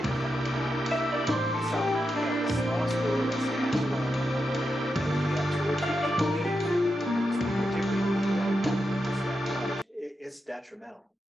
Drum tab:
RD |xxxxxxxxxxxx|xxxxxxxxxxxx|
SD |---o-----o--|---o-----o-o|
BD |o-----o-----|o-----o-----|